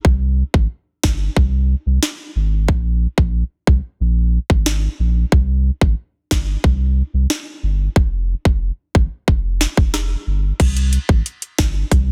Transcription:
0.05 0.43 C2 loud
0.05 kick loud
0.54 0.67 G#1 medium
0.54 kick medium
1.03 1.29 G1 medium
1.03 kick loud
1.03 snare loud
1.36 1.75 C2 loud
1.36 kick medium
1.86 1.99 C2 medium
2.03 snare loud
2.36 2.70 G#1 medium
2.68 3.07 A#1 loud
2.68 kick loud
3.18 3.43 A#1 medium
3.18 kick medium
3.67 3.80 C2 medium
3.67 kick medium
4.00 4.39 A#1 loud
4.50 4.88 G#1 medium
4.50 kick medium
4.66 snare loud
4.99 5.25 A#1 loud
5.32 5.70 C2 loud
5.32 kick loud
5.81 5.94 G#1 medium
5.81 kick medium
6.31 6.57 G1 medium
6.31 kick loud
6.31 snare loud
6.64 7.02 C2 loud
6.64 kick medium
7.14 7.26 C2 medium
7.30 snare loud
7.63 7.88 G1 medium
7.96 8.34 F1 loud
7.96 kick loud
8.45 8.71 F1 loud
8.45 kick medium
8.95 9.08 G1 medium
8.95 kick loud
9.28 9.66 F1 loud
9.28 kick medium
9.61 snare medium
9.77 10.16 F1 medium
9.77 kick medium
9.94 cross-stick loud
9.94 snare loud
10.27 10.52 G1 medium
10.60 10.98 C2 loud
10.60 kick loud
10.60 closed hi-hat medium
10.60 crash medium
10.77 closed hi-hat medium
10.93 closed hi-hat medium
11.09 11.22 G#1 loud
11.09 kick loud
11.26 closed hi-hat medium
11.42 closed hi-hat medium
11.58 11.84 G1 medium
11.58 kick loud
11.58 snare loud
11.58 closed hi-hat medium
11.91 12.12 C2 loud
11.91 kick medium
11.91 closed hi-hat medium

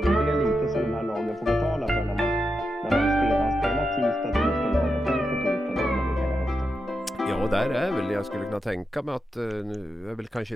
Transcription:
0.02 0.96 D2 medium
0.02 1.12 A3 medium
0.02 0.43 F4 medium
0.02 0.44 A4 medium
0.02 0.43 D5 medium
0.07 1.13 E5 medium
0.45 0.74 F4 soft
0.45 0.74 A4 soft
0.74 1.15 F4 medium
0.74 1.15 A4 medium
0.74 1.15 D5 medium
1.15 1.45 F4 soft
1.15 1.46 A4 medium
1.15 1.46 F5 medium
1.46 1.73 A1 medium
1.46 1.87 F4 medium
1.46 1.87 A4 medium
1.46 1.87 D5 medium
1.46 1.85 F5 medium
1.86 2.54 A1 medium
1.86 1.96 D4 medium
1.86 2.18 F4 soft
1.86 2.18 A4 soft
1.86 2.18 F5 soft
1.86 1.98 F5 medium
2.18 2.86 F4 medium
2.18 2.59 F4 medium
2.18 2.59 A4 medium
2.18 2.59 D5 medium
2.18 2.57 F5 medium
2.18 2.91 A5 medium
2.59 2.90 F4 soft
2.59 2.90 A4 soft
2.59 2.90 F5 medium
2.90 3.83 G1 medium
2.90 3.31 D4 medium
2.90 3.58 D4 medium
2.90 3.30 G4 medium
2.90 3.30 B4 medium
2.90 3.29 D5 medium
2.90 3.64 G5 loud
3.30 3.61 D4 soft
3.30 3.62 G4 soft
3.30 3.61 D5 medium
3.62 4.02 D4 medium
3.62 4.30 D4 medium
3.62 4.02 G4 medium
3.62 4.02 B4 soft
3.62 4.01 D5 medium
3.62 4.35 F5 medium
4.02 4.33 D4 soft
4.02 4.33 G4 soft
4.02 4.33 D5 medium
4.33 4.59 D2 medium
4.33 4.85 B3 medium
4.33 4.74 D4 medium
4.33 4.74 G4 medium
4.33 4.74 B4 medium
4.33 4.72 D5 medium
4.33 4.90 E5 medium
4.73 5.40 D2 medium
4.73 5.04 D4 soft
4.73 5.04 G4 soft
4.73 5.05 D5 medium
4.85 5.01 A3 medium
4.90 5.08 D5 medium
5.04 5.73 B3 medium
5.04 5.45 D4 medium
5.04 5.45 G4 medium
5.04 5.45 B4 medium
5.04 5.44 D5 medium
5.04 5.80 D5 medium
5.45 5.76 D4 soft
5.45 5.75 G4 soft
5.45 5.76 D5 medium
5.76 6.69 C2 medium
5.76 7.88 G3 medium
5.76 6.17 C4 medium
5.76 6.16 E4 medium
5.76 6.17 G4 medium
5.76 6.15 C5 medium
5.76 7.88 C5 medium
6.16 6.47 C4 soft
6.16 6.47 E4 soft
6.16 6.47 C5 soft
6.47 6.88 C4 medium
6.47 6.87 E4 medium
6.47 6.88 G4 medium
6.47 6.86 C5 medium
6.87 7.18 C4 soft
6.87 7.18 E4 soft
6.87 7.19 C5 medium
7.19 7.59 C4 medium
7.19 7.58 E4 medium
7.19 7.60 G4 medium
7.19 7.57 C5 medium
7.59 7.90 C4 soft
7.59 7.91 E4 soft
7.59 7.90 C5 medium
7.90 8.31 C4 medium
7.90 8.31 E4 medium
7.90 8.31 G4 medium
7.90 8.30 C5 medium
8.31 8.56 C4 soft
8.31 8.56 E4 medium
8.31 8.56 C5 medium

